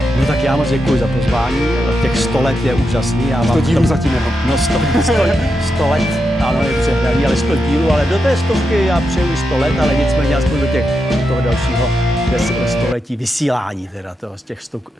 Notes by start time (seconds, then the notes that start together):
Already playing: A#1 C3 G3 C4
0.01 C5, open hi-hat
0.18 C#5
0.22 A1 D5, kick, open hi-hat
0.64 C5, open hi-hat
0.86 G1 C5, snare, open hi-hat
1.27 A#2 F3 A#3 A4, kick, open hi-hat
1.49 A#1 A#4, open hi-hat
1.92 open hi-hat
2.03 kick
2.14 A1, snare, open hi-hat
2.31 A4
2.56 open hi-hat
2.78 G1, kick, open hi-hat
3.20 open hi-hat
3.42 F1, snare, open hi-hat
3.84 kick, open hi-hat
3.95 kick
4.05 D1 D2 A2 D3, kick, open hi-hat
4.48 F5, open hi-hat
4.59 kick
4.70 E1 F5, snare, open hi-hat
5.11 D5, open hi-hat
5.33 F1 E5, kick, open hi-hat
5.75 E5, open hi-hat
5.96 A1 D5, snare, open hi-hat
6.39 D5, kick, open hi-hat
6.51 kick
6.56 A4 A#4
6.62 A#1 A#2 F3 A#3, kick, open hi-hat
7.04 open hi-hat
7.15 kick
7.26 D2, snare, open hi-hat
7.68 open hi-hat
7.90 F2 C3 F3, kick, open hi-hat
8.31 open hi-hat
8.54 D2, snare, open hi-hat
8.96 muted fingered electric bass stroke, kick, open hi-hat
9.18 C2 C3 G3 C4, kick, open hi-hat
9.60 A4, open hi-hat
9.71 kick
9.76 C#5
9.81 A#1 D5, snare, open hi-hat
10.24 C5, open hi-hat
10.45 D2 D5, kick, open hi-hat
10.88 muted fingered electric bass stroke, open hi-hat
11.08 C2 E5, snare, open hi-hat
11.51 A#2 F3 A#3, kick, open hi-hat
11.72 A#1 F5, open hi-hat
12.17 muted fingered electric bass stroke, open hi-hat
12.27 kick
12.38 A1 D5, snare, open hi-hat
12.80 open hi-hat
12.89 C5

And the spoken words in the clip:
No tak já moc děkuji za pozvání. Těch 100 let je úžasný. Já vám 100 dílů tomu... zatím jenom. No 100, 100, 100 let, ano, je přehradý, ale 100 dílů, ale do té stovky já přeju i 100 let, ale nicméně aspoň do, těch, do toho dalšího des, století vysílání teda toho, z těch 100